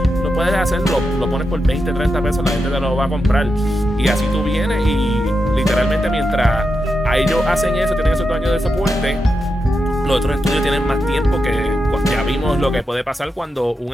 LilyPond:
<<
  \new Staff \with { instrumentName = "Flugelhorn" } { \time 4/4 \key f \minor \tempo 4 = 75 c''4 aes'8. r16 f'4. r8 | aes'4 c''8. bes'8. c''8 ees''8 f''8 | ees''8 ees''2. r8 | aes'4 aes'8. bes'16 aes'4. f'16 g'16 | }
  \new Staff \with { instrumentName = "Tine electric piano" } { \time 4/4 \key f \minor << { r1 | r1 | r2 r8 ees''16 f''16 g''8 aes''8 | r1 | } \\ { <f c'>8 f8 c'8 f8 c'8 f8 c'8 f8 | aes8 ees'8 aes8 ees'8 aes8 ees'8 aes8 ees'8 | ees8 g'8 bes8 g'8 des'8 g'8 bes8 f8 | c'8 ees'8 c'8 ees'8 c'8 ees'8 c'8 f8 | } >> }
  \new Staff \with { instrumentName = "Sub bass" } { \clef bass \time 4/4 \key f \minor f,,4. f,,4 f,,4 g,,8 | aes,,4. aes,,4 aes,,4 f,,8 | ees,,4. ees,,4 ees,,4 f,,8~ | f,,4. g,,4 f,,4 f,,8 | }
  \new DrumStaff \with { instrumentName = "Drums" } \drummode { \time 4/4 <bd tomfh>8. tomfh16 sn4 <bd tomfh>8 bd16 tomfh16 sn4 | <bd tomfh>8. tomfh16 sn4 <bd tomfh>8. tomfh16 sn4 | <bd tomfh>8. tomfh16 sn4 <bd tomfh>8 bd16 tomfh16 sn8 <bd tomfh>8 | tomfh8. tomfh16 sn4 <bd tomfh>8. tomfh16 sn8 tomfh8 | }
>>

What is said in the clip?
lo puedes hacerlo lo, pones por 20 30 pesos la gente te lo va a comprar. Y así tú vienes y literalmente mientras ellos hacen eso tienen esos dos años de soporte los otros estudios tienen más tiempo que ya vimos lo que puede pasar cuando un